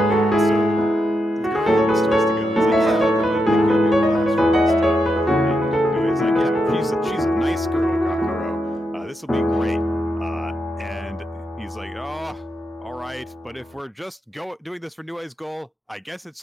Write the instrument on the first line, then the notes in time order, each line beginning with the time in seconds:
grand piano
Already playing: G#2
0.00 G#4
0.10 F#4 A4
0.32 E4 G#4
0.77 G#3 B3 E4
1.44 F#4
1.55 G#4
1.66 A2 F#3 C#4 F#4 A4
1.78 C#5
1.89 G#4 B4
2.12 A4 C#5
2.56 A2 F#3 B3 D#4 F#4 A4
2.72 C#5 E5
2.87 B4 D#5
3.01 A4 C#5
3.23 B4
3.35 A4
3.46 G#2 E3 B3 E4 G#4
3.58 A4
3.70 G#4 B4
3.92 C#5
4.03 D#5
4.15 B4
4.26 C#5
4.38 E2 E3 G#3 E4 G#4 B4
4.53 D#5 F#5
4.68 C#5 E5
4.83 G#4 C#5
5.06 B4
5.17 G#4
5.27 C#3 E3 A3 C#4 E4 F#4
5.51 G#4
5.62 B4
5.73 A4
5.85 G#4
5.96 E4
6.08 F#4
6.19 B2 E3 G#3 B3 E4
6.35 G#4 B4
6.55 A4
6.67 B2 D#3 A3 B3 G#4
6.80 A4
6.92 G#4
7.05 F#4
7.18 E2 E4
7.27 F#4
7.37 E4
7.46 F#4
7.55 E4
7.65 F#4
7.74 E4
7.83 F#4
7.92 E4
8.01 F#4
8.10 E4
8.18 E3 G#3 B3 F#4
8.27 C#4 E4
9.29 E2 B2 G#3 B3 E4 G#4